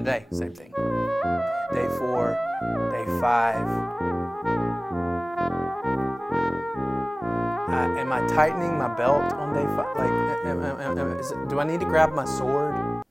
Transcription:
0.00 0.10 A#1 medium
0.32 0.44 F2 loud
0.74 1.03 A#1 loud
0.74 0.93 C#5 loud
0.91 1.09 C5 loud
1.07 1.24 C#5 loud
1.22 1.36 F2 medium
1.22 1.40 F5 loud
1.38 1.55 E5 loud
1.53 1.68 F5 loud
1.68 1.95 F1 medium
1.68 2.00 C#5 loud
1.98 2.16 C5 medium
2.15 2.29 A1 medium
2.15 2.47 E5 loud
2.46 2.55 F5 loud
2.54 2.61 G5 medium
2.60 2.86 A#1 medium
2.60 2.77 F5 medium
2.76 2.92 C#5 medium
2.90 3.05 C5 medium
3.06 3.19 F2 loud
3.06 3.22 C5 medium
3.20 3.52 A#4 medium
3.53 3.79 A#1 loud
3.53 3.67 F4 loud
3.65 3.90 G4 medium
3.88 4.00 G#4 medium
3.98 4.25 F2 medium
3.98 4.13 A#4 loud
4.12 4.36 G4 medium
4.34 4.44 G#4 medium
4.44 4.70 A#1 loud
4.44 4.59 A#4 loud
4.58 4.82 G#4 medium
4.81 4.95 G4 medium
4.91 5.16 F2 medium
4.91 5.35 F4 medium
5.36 5.63 F1 loud
5.36 5.48 F4 loud
5.50 5.76 G4 medium
5.75 5.82 G#4 medium
5.82 6.09 C2 loud
5.82 5.94 A#4 loud
5.96 6.17 G4 medium
6.19 6.32 G#4 loud
6.30 6.55 F1 loud
6.30 6.51 A#4 loud
6.51 6.77 A#4 medium
6.75 7.00 C2 medium
6.75 7.18 G#4 loud
7.16 7.23 G4 medium
7.21 7.46 A#1 loud
7.21 7.59 F4 loud
7.57 7.70 G#4 loud
7.67 7.92 F2 loud
7.67 8.03 A#4 loud
8.06 8.16 C5 medium
8.14 8.39 A#1 loud
8.14 8.47 A#4 loud
8.48 8.60 G4 medium
8.59 8.84 G1 medium
8.59 8.95 F4 loud
8.94 9.06 E4 medium
9.04 9.30 F1 loud
9.04 9.13 F4 loud
9.12 9.20 E4 loud
9.19 9.33 F4 loud
9.32 9.37 G#4 medium
9.36 9.48 G4 medium
9.46 9.54 G#4 medium
9.51 9.76 G#1 loud
9.51 9.64 A#4 medium
9.63 9.85 G#4 loud
9.84 9.94 C5 medium
9.95 10.22 A#1 loud
9.95 10.60 A#4 loud
10.44 10.68 F2 medium
10.86 11.13 F2 loud
10.86 10.92 C5 loud
10.99 11.23 C#5 medium
11.22 11.27 C5 loud
11.22 11.29 C#5 medium
11.28 11.34 C5 medium
11.32 11.59 C2 medium
11.32 11.45 A#4 medium
11.46 11.68 G#4 medium
11.67 11.80 A#4 medium
11.79 12.05 F2 medium
11.79 11.91 G#4 loud
11.90 12.11 A#4 medium
12.11 12.16 C5 medium
12.23 12.49 C2 medium
12.23 12.45 G#4 loud
12.46 12.72 G#4 loud
12.70 12.95 A#1 medium
12.70 12.84 G4 loud
12.82 13.03 G#4 medium

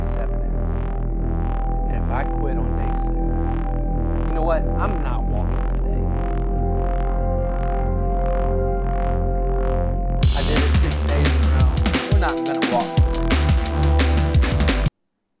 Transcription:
0.00 4.73 E1 medium
0.00 4.70 E4 medium
0.00 4.70 B4 medium
0.00 1.97 E5 medium
0.00 4.70 G5 medium
2.00 4.72 D5 medium
4.74 10.21 F1 medium
4.74 10.19 G4 medium
4.74 10.19 C5 medium
4.74 10.19 F5 medium
10.23 10.56 E1 loud
10.23 14.88 E4 medium
10.23 14.88 B4 medium
10.23 12.95 E5 medium
10.23 14.88 G5 medium
10.23 kick loud
10.23 closed hi-hat medium
10.23 closed hi-hat loud
10.23 crash loud
10.40 closed hi-hat medium
10.57 11.93 D2 loud
10.57 snare loud
10.57 closed hi-hat loud
10.57 closed hi-hat medium
10.74 kick loud
10.74 snare medium
10.74 closed hi-hat medium
10.74 open hi-hat medium
10.83 snare medium
10.91 closed hi-hat loud
10.91 closed hi-hat medium
11.09 snare soft
11.09 closed hi-hat medium
11.26 snare loud
11.26 closed hi-hat medium
11.26 closed hi-hat loud
11.43 snare soft
11.43 closed hi-hat medium
11.43 open hi-hat medium
11.60 kick loud
11.60 closed hi-hat medium
11.77 kick medium
11.77 closed hi-hat medium
11.86 snare medium
11.94 snare loud
11.94 closed hi-hat medium
11.94 closed hi-hat loud
12.03 closed hi-hat soft
12.11 kick loud
12.11 closed hi-hat medium
12.11 open hi-hat medium
12.29 closed hi-hat medium
12.29 closed hi-hat loud
12.37 closed hi-hat soft
12.46 closed hi-hat medium
12.54 closed hi-hat soft
12.63 snare loud
12.63 closed hi-hat medium
12.63 closed hi-hat loud
12.71 snare soft
12.71 snare medium
12.80 snare soft
12.80 open hi-hat medium
12.97 13.30 E1 loud
12.97 14.88 D5 medium
12.97 kick loud
12.97 closed hi-hat medium
13.14 closed hi-hat medium
13.32 14.67 D2 medium
13.32 snare loud
13.32 closed hi-hat medium
13.49 kick loud
13.49 snare medium
13.49 closed hi-hat medium
13.49 open hi-hat medium
13.57 snare medium
13.66 closed hi-hat medium
13.83 snare soft
13.83 closed hi-hat medium
14.00 snare loud
14.00 closed hi-hat medium
14.17 snare soft
14.17 closed hi-hat medium
14.17 open hi-hat medium
14.34 kick loud
14.34 closed hi-hat medium
14.43 snare soft
14.52 kick medium
14.52 closed hi-hat medium
14.60 snare medium
14.69 14.88 G1 loud
14.69 snare loud
14.69 closed hi-hat medium
14.77 closed hi-hat soft

